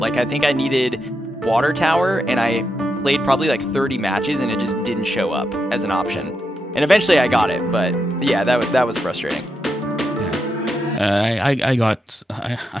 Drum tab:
HH |x-xxx-x-x-x-x-xx|x-xxx-x-x-x-x-xx|x-xxx-x-x-x-x-xx|x-xxx-x-x-x-x-xx|
SD |----------------|----------------|----------------|----------------|

HH |x-xxx-x-x-x-x-xx|x-xxx-x-x-x-x-xx|x-xxx-x-x-x-x-xx|x-xxx-x-x-x-x-xx|
SD |----------------|----------------|o---o---o---o---|o---o---o---o---|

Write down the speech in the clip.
Like I think I needed Water Tower, and I played probably like 30 matches, and it just didn't show up as an option. And eventually, I got it, but yeah, that that was frustrating. Uh, I, I I got I,